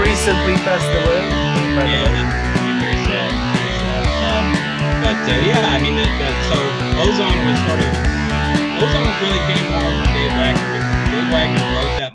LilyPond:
<<
  \new Staff \with { instrumentName = "Distorted electric guitar" } { \time 4/4 \key d \major \tempo 4 = 120 <d a d'>8 <a d'>8 <d a d'>8 <a d'>8 <d a d'>8 <a d'>8 <d a d'>4 | <b, fis b>8 <fis b>8 <b, fis b>8 <fis b>8 <b, fis b>8 <fis b>8 <b, fis b>4 | <d a d'>8 <a d'>8 <d a d'>8 <a d'>8 <d a d'>8 <a d'>8 <d a d'>4 | <b, fis b>8 <fis b>8 <b, fis b>8 <fis b>8 <b, fis b>8 <fis b>8 <b, fis b>4 |
<d a d'>8 <a d'>8 <d a d'>8 <a d'>8 <d a d'>8 <a d'>8 <d a d'>4 | <b, fis b>8 <fis b>8 <b, fis b>8 <fis b>8 <b, fis b>8 <fis b>8 <b, fis b>4 | }
  \new Staff \with { instrumentName = "Fingered electric bass" } { \clef bass \time 4/4 \key d \major d,8 d,8 r8 d8 r8 c,16 d8 d,8. | b,,8 b,,8 r8 b,8 r8 a,,16 b,8 a,,8. | d,8 d,8 r8 d8 r8 c,16 d8 d,8. | b,,8 b,,8 r8 b,8 r8 a,,16 b,16 fis,8 dis,8 |
d,8 d,8 r8 d8 r8 c,16 d8 c,8. | b,,8 b,,8 r8 b,8 r8 a,,16 b,8 b,,8. | }
  \new DrumStaff \with { instrumentName = "Drums" } \drummode { \time 4/4 <cymc bd>8 cymr8 <cymr sn>8 cymr16 bd16 <bd cymr>8 cymr8 <cymr sn>8 cymr8 | <bd cymr>8 cymr16 sn16 <cymr sn>8 cymr16 bd16 <bd cymr>8 cymr8 <cymr sn>8 cymr8 | <cymc bd>8 cymr8 <cymr sn>8 cymr16 bd16 <bd cymr>8 cymr8 <cymr sn>8 cymr8 | <bd cymr>8 cymr16 sn16 <cymr sn>8 cymr16 bd16 <bd cymr>8 <bd cymr>8 sn16 sn16 sn16 sn16 |
<cymc bd>8 cymr16 sn16 <cymr sn>8 cymr16 bd16 <bd cymr>8 cymr8 <cymr sn>8 cymr8 | <bd cymr>8 cymr16 sn16 <cymr sn>8 cymr16 bd16 <bd cymr>8 cymr8 <cymr sn>8 cymr8 | }
>>